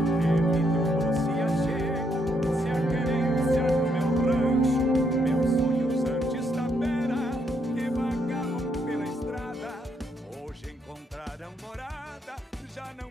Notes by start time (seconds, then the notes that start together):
Already playing: D2 D3 E3 A3 C#4 G4 C#5
1.76 A#3
1.90 C5
2.01 C4
6.88 D4
7.07 F3
7.37 A4
8.34 D5